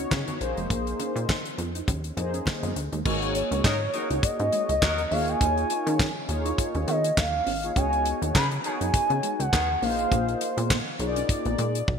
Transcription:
Already playing: B3 D#4 F#4 C#5
0.11 C#3, kick, snare, clap, high conga
0.28 B3, closed hi-hat, high conga
0.40 A#1 A#3 D#4 G#4 C5, muted clean electric guitar stroke, closed hi-hat
0.57 F1 G#3, closed hi-hat
0.70 A#1 A#3, kick, closed hi-hat
0.87 closed hi-hat
0.99 C#4, closed hi-hat, muted conga
1.16 A#2, closed hi-hat
1.29 muted clean electric guitar stroke, kick, snare, clap, high conga
1.45 closed hi-hat
1.58 F2 B3, closed hi-hat
1.75 D#4, closed hi-hat
1.88 D#2 C#4, kick, closed hi-hat, muted conga, low conga
2.04 closed hi-hat
2.17 F2 A#3 D#4 G#4 C5, muted clean electric guitar stroke, closed hi-hat, muted conga, low conga
2.34 C#4, closed hi-hat
2.46 kick, snare, clap, high conga
2.63 F#2 B3, closed hi-hat, high conga
2.76 D2, closed hi-hat
2.92 D#2 G#3, closed hi-hat
3.05 G#1 G#3 A#3 D#4 F#4 G#4 C#5, kick, crash
3.22 closed hi-hat
3.35 C#5, muted clean electric guitar stroke, closed hi-hat
3.51 C#2 C#4, closed hi-hat
3.64 G#2 F#3 C#4 D#4 A#4, kick, snare, clap
3.81 muted clean electric guitar stroke
3.93 F#3 A#3 D#4 F#4 G#4 A#4 C#5, closed hi-hat
4.10 C#2 D#4, closed hi-hat
4.23 G#2 D#5, kick, closed hi-hat
4.39 G#2 C#4, closed hi-hat
4.52 G#3, closed hi-hat
4.69 C#2, closed hi-hat
4.82 D#2 F#3 D#4 A#4, kick, snare, clap
4.98 closed hi-hat
5.11 D#2 A#3 D#4 F4 G#4 C#5 F5, open hi-hat
5.28 G#5, closed hi-hat
5.41 D#2 D#4, kick, closed hi-hat
5.57 closed hi-hat
5.70 muted clean electric guitar stroke, closed hi-hat
5.87 D#3 C#4, closed hi-hat
5.99 C#4, kick, snare, clap
6.16 muted clean electric guitar stroke
6.28 D#2 A#3 D#4 F4 G#4 C#5, closed hi-hat
6.46 D#4, closed hi-hat
6.58 kick, closed hi-hat
6.75 D#2 C#4, closed hi-hat
6.87 D#3 B3 D#5, closed hi-hat
7.04 closed hi-hat
7.17 D#2 F5, kick, snare, clap
7.46 G#1 C#4, open hi-hat
7.63 A#3 D#4 F4 G#4 C#5, closed hi-hat
7.76 C#2 B3 C#4 D#4 F#4 G#4 C#5 G#5, kick, closed hi-hat
7.93 closed hi-hat
8.05 muted clean electric guitar stroke, closed hi-hat
8.22 D#2 D#4, closed hi-hat
8.35 C#3 D#3 B3 C#4 G#4 B5, kick, snare, clap
8.51 muted clean electric guitar stroke, closed hi-hat
8.64 D#3 B3 D#4 F#4 G#4 C#5 G#5, closed hi-hat
8.81 F#2 D#4, closed hi-hat
8.93 C#3, muted clean electric guitar stroke, kick, closed hi-hat
9.10 C#3 B3, closed hi-hat
9.23 G#3, closed hi-hat
9.40 C#2 F#5, closed hi-hat
9.52 D#2 D#3 B3 G#4, kick, snare, clap
9.82 A#1 A#3 D#4 F4 G#4 C5 F5, open hi-hat
9.99 closed hi-hat
10.12 A#1 A#3, kick, closed hi-hat
10.28 closed hi-hat
10.41 muted clean electric guitar stroke, closed hi-hat
10.57 A#2 B3, closed hi-hat
10.70 B3, kick, snare, clap
10.87 muted clean electric guitar stroke
10.99 B1 A#3 D#4 F4 G#4 C#5, closed hi-hat
11.07 D5
11.16 C#4, closed hi-hat
11.29 muted clean electric guitar stroke, kick, closed hi-hat
11.45 A#1 B3, closed hi-hat
11.58 A#2 G#3, closed hi-hat
11.75 closed hi-hat
11.88 B1, kick, high tom

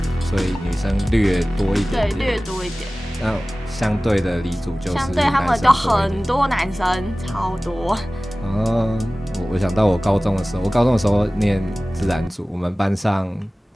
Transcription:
Already playing: E1 E3 B3 F#4 F#5
0.04 closed hi-hat
0.21 tambourine
0.38 snare, closed hi-hat
0.48 tambourine
0.55 low woodblock
0.65 G1
0.73 closed hi-hat
0.90 kick
0.99 closed hi-hat, tambourine
1.07 E1, kick, closed hi-hat
1.25 snare
1.34 closed hi-hat, tambourine
1.42 closed hi-hat
1.59 tambourine
1.68 low woodblock
1.76 D1, snare, closed hi-hat, tambourine
1.93 closed hi-hat
2.03 A1, kick, low woodblock
2.11 cross-stick, closed hi-hat
2.20 cross-stick
2.28 cross-stick
2.38 cross-stick, closed hi-hat, tambourine
2.45 E1 E3 B3 F#4 E5, closed hi-hat, crash, downlifter
2.72 closed hi-hat
2.80 closed hi-hat
3.15 closed hi-hat
3.49 closed hi-hat
3.75 closed hi-hat
3.83 closed hi-hat
4.10 closed hi-hat
4.18 closed hi-hat
4.52 closed hi-hat
4.87 closed hi-hat
5.13 closed hi-hat
5.21 D5, closed hi-hat
5.48 closed hi-hat
5.56 closed hi-hat
5.90 closed hi-hat
6.25 closed hi-hat
6.51 closed hi-hat
6.59 closed hi-hat
6.86 closed hi-hat
6.94 closed hi-hat
7.28 closed hi-hat
7.62 closed hi-hat
7.89 closed hi-hat
7.97 E1 E5, closed hi-hat
8.24 closed hi-hat
8.31 closed hi-hat
8.66 closed hi-hat
9.00 closed hi-hat
9.27 closed hi-hat
9.35 closed hi-hat
9.61 closed hi-hat
9.69 closed hi-hat
10.04 closed hi-hat
10.38 closed hi-hat
10.65 closed hi-hat
10.73 D5, closed hi-hat
10.99 closed hi-hat
11.07 closed hi-hat
11.42 closed hi-hat
11.76 closed hi-hat
12.03 closed hi-hat
12.11 closed hi-hat

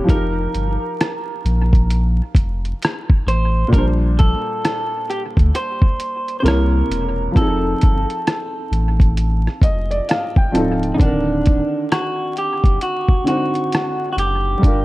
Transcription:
Already playing: C3 A#3 G4
0.04 F3 D#4
0.09 F1 G4 A#4, kick, closed hi-hat
0.14 A#4
0.55 G1, closed hi-hat
1.01 cross-stick, closed hi-hat
1.45 A#1, closed hi-hat
1.73 kick, closed hi-hat
1.90 closed hi-hat
2.35 F1, kick, closed hi-hat
2.65 closed hi-hat
2.82 cross-stick, closed hi-hat
3.10 kick
3.27 A1 C5, closed hi-hat
3.68 A#2 G3
3.73 A#1 D4 A#4, kick, closed hi-hat
3.78 C5
4.19 A4, kick, closed hi-hat
4.65 cross-stick, closed hi-hat
5.10 G4, closed hi-hat
5.37 D2, kick, closed hi-hat
5.55 C5, closed hi-hat
5.82 kick
6.00 closed hi-hat
6.28 closed hi-hat
6.40 C3 A#3 C5
6.44 C2 E4 A#4 C#5, cross-stick, closed hi-hat
6.90 E1, closed hi-hat
7.31 F3 C4
7.36 F1 D#4 A4, kick, closed hi-hat
7.41 G#4
7.48 A4
7.81 G1, kick, closed hi-hat
8.10 closed hi-hat
8.27 cross-stick, closed hi-hat
8.72 A1, closed hi-hat
9.00 kick, closed hi-hat
9.17 closed hi-hat
9.47 cross-stick
9.61 F1 D#5, kick, closed hi-hat
9.91 D5, closed hi-hat
10.09 F5, cross-stick, closed hi-hat
10.36 G5, kick
10.51 C#1 F3 C4 D#4 A5, closed hi-hat
10.57 A4
10.83 closed hi-hat
10.94 D3 C4 D#4
11.00 D1 D#3 D4 F#5, kick, closed hi-hat
11.05 A#4
11.46 kick, closed hi-hat
11.92 F#4, cross-stick, closed hi-hat
12.37 G4, closed hi-hat
12.64 F#1, kick, closed hi-hat
12.81 F#4, closed hi-hat
13.08 kick
13.24 D3 C4 D#4 F#5, closed hi-hat
13.28 F#4 C5
13.55 closed hi-hat
13.72 cross-stick, closed hi-hat
14.13 F#4
14.17 F#1 G4, closed hi-hat
14.58 G3 D4
14.63 G1 F4, kick, closed hi-hat
14.68 A#4

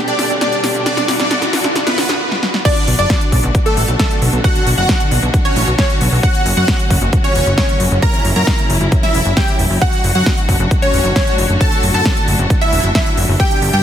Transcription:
Already playing: B2 D3 G3 D4 G4, riser
0.08 D4 D5, closed hi-hat
0.19 D1, snare, open hi-hat
0.30 G1, closed hi-hat
0.41 D4 D5, snare, closed hi-hat
0.52 closed hi-hat
0.64 G1, snare, open hi-hat
0.75 G1, closed hi-hat
0.86 D4 F#4 D5, snare, closed hi-hat
0.97 snare, closed hi-hat
1.08 G1, snare, open hi-hat
1.20 G2 D4 D5, snare, closed hi-hat
1.31 snare, closed hi-hat
1.42 snare, closed hi-hat
1.53 G1, snare, open hi-hat
1.64 G1, snare, closed hi-hat
1.76 snare, closed hi-hat
1.87 B3 B4, snare, closed hi-hat
1.98 G1, snare, open hi-hat
2.09 G2, snare, closed hi-hat
2.32 snare
2.43 snare
2.54 snare
2.65 B2 D3 F#3 D4 F#4 D5, kick, closed hi-hat, crash
2.76 closed hi-hat
2.88 B1, open hi-hat
2.99 F#1 D4 D5, closed hi-hat
3.10 kick, snare, closed hi-hat
3.21 closed hi-hat
3.32 B1, kick, open hi-hat
3.44 B1, closed hi-hat
3.55 kick, closed hi-hat
3.66 A3 A4, closed hi-hat
3.77 A1, open hi-hat
3.88 B1, closed hi-hat
3.99 A3 A4, kick, snare, closed hi-hat
4.11 closed hi-hat
4.22 B1, open hi-hat
4.33 B1, closed hi-hat
4.44 F#4 F#5, kick, closed hi-hat
4.55 closed hi-hat
4.67 B1, open hi-hat
4.78 F#1 F#4 F#5, closed hi-hat
4.89 kick, snare, closed hi-hat
5.00 closed hi-hat
5.11 B1, open hi-hat
5.23 B1, closed hi-hat
5.34 kick, closed hi-hat
5.45 C#4 C#5, closed hi-hat
5.56 A1, open hi-hat
5.67 B1, closed hi-hat
5.79 C#4 C#5, kick, snare, closed hi-hat
5.90 closed hi-hat
6.01 B1, open hi-hat
6.12 B1, open hi-hat
6.23 A#2 C#3 C#4 F#4 F#5, kick, closed hi-hat
6.35 closed hi-hat
6.46 F#1, open hi-hat
6.57 F#2 F#4 F#5, closed hi-hat
6.68 kick, snare, closed hi-hat
6.79 closed hi-hat
6.90 F#1, kick, open hi-hat
7.02 F#1, closed hi-hat
7.13 kick, closed hi-hat
7.24 C#4 C#5, closed hi-hat
7.35 E1, open hi-hat
7.46 F#1, closed hi-hat
7.58 C#4 C#5, kick, snare, closed hi-hat
7.69 closed hi-hat
7.80 F#1, open hi-hat
7.91 F#1, closed hi-hat
8.02 E4 A#4 A#5, kick, closed hi-hat
8.14 closed hi-hat
8.25 F#1, open hi-hat
8.36 F#2 A#4 A#5, closed hi-hat
8.47 kick, snare, closed hi-hat
8.58 closed hi-hat
8.70 F#1, open hi-hat
8.81 F#1, closed hi-hat
8.92 kick, closed hi-hat
9.03 E4 E5, snare, closed hi-hat
9.14 E1, open hi-hat
9.26 F#1, closed hi-hat
9.37 G4 G5, kick, snare, closed hi-hat
9.48 closed hi-hat
9.59 E1, open hi-hat
9.70 F#1, open hi-hat
9.82 A2 D3 D4 F#4 F#5, kick, closed hi-hat
9.93 closed hi-hat
10.04 F#1, open hi-hat
10.15 F#2 F#4 F#5, closed hi-hat
10.26 kick, snare, closed hi-hat
10.38 closed hi-hat
10.49 F#1, kick, open hi-hat
10.60 F#1, closed hi-hat
10.71 kick, closed hi-hat
10.82 C#4 C#5, closed hi-hat
10.94 E1, open hi-hat
11.05 F#1, closed hi-hat
11.16 C#4 C#5, kick, snare, closed hi-hat
11.27 closed hi-hat
11.38 F#1, open hi-hat
11.49 F#1, closed hi-hat
11.61 A4 A5, kick, closed hi-hat
11.72 closed hi-hat
11.83 F#1, open hi-hat
11.94 F#2 A4 A5, closed hi-hat
12.05 kick, snare, closed hi-hat
12.17 closed hi-hat
12.28 F#1, open hi-hat
12.39 F#1, closed hi-hat
12.50 kick, closed hi-hat
12.61 E4 E5, closed hi-hat
12.73 E1, open hi-hat
12.84 F#1, closed hi-hat
12.95 E4 E5, kick, snare, closed hi-hat
13.06 closed hi-hat
13.17 F#1, open hi-hat
13.29 F#1, open hi-hat
13.40 B2 G3 G4 G5, kick, closed hi-hat
13.51 closed hi-hat
13.62 G1, open hi-hat
13.73 G2 G4 G5, closed hi-hat

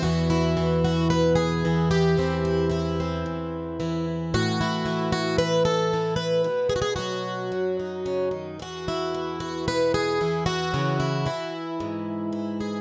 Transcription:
0.03 E2 E3 B3 E4 F#4
0.30 E4
0.57 E3
0.85 F#4
1.10 B2 B4
1.35 G#4
1.65 E3
1.91 G4
2.17 E2 E3 C4 E4
2.45 E4
2.70 E3 E4
3.00 C4
3.26 E2
3.80 E3
4.34 A2 F#4
4.61 E4
4.86 E3
5.12 F#4
5.38 E3 B4
5.65 A4
5.93 E3
6.16 B4
6.44 B2
6.69 G#4
6.76 F#4
6.82 G#4
6.96 F#3 F#4
7.52 F#2
7.80 D#4
8.06 C#3
8.31 D#3
8.59 E2 F#4
8.88 E4
9.14 E3
9.40 F#4
9.68 B2 B4
9.94 G#4
10.21 E3
10.46 F#4
10.74 C#3
11.00 E4
11.26 E3 E4
11.80 G#2
12.32 E3
12.61 G#4

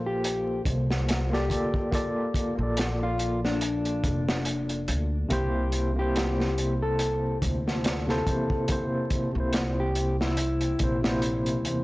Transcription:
Already playing: A#1 A#3 F4 A4 C5
0.07 G4
0.24 closed hi-hat
0.65 C2, kick, closed hi-hat
0.90 snare
1.09 snare, closed hi-hat
1.30 A#3 F4 G4 A4, snare
1.34 D5
1.48 D2 A#3 F4 A4 D5, kick, closed hi-hat
1.74 kick
1.92 A#3 F4 A4 D5, kick, closed hi-hat
2.34 kick, closed hi-hat
2.55 A#1 A#3 F4
2.60 A4 D5
2.77 snare, closed hi-hat
3.03 F4
3.19 closed hi-hat
3.45 D4, snare
3.61 closed hi-hat
3.85 closed hi-hat
4.04 F1, kick, closed hi-hat
4.29 snare
4.45 closed hi-hat
4.69 closed hi-hat
4.88 D2, closed hi-hat
5.29 C2 C3 A#3 E4 G4, kick, closed hi-hat
5.33 C5
5.72 closed hi-hat
5.93 C3 A#3
5.99 E4 G4 C5
6.16 snare, closed hi-hat
6.40 snare
6.58 closed hi-hat
6.82 A4
6.99 closed hi-hat
7.42 D2, kick, closed hi-hat
7.68 snare
7.84 snare, closed hi-hat
8.07 C3 A#3 E4 A4, snare
8.11 C5
8.25 E2 C3 A#3 E4 C5, kick, closed hi-hat
8.50 kick
8.68 C3 A#3 E4, kick, closed hi-hat
8.72 C5
9.10 kick, closed hi-hat
9.32 C2 C3 A#3
9.37 E4 C5
9.53 snare, closed hi-hat
9.80 G4
9.95 closed hi-hat
10.21 E4, snare
10.37 closed hi-hat
10.61 closed hi-hat
10.79 A#1 C3 A#3 E4, kick, closed hi-hat
10.83 C5
11.01 C3 A#3, snare
11.06 E4 C5
11.22 closed hi-hat
11.46 closed hi-hat
11.65 E2, closed hi-hat

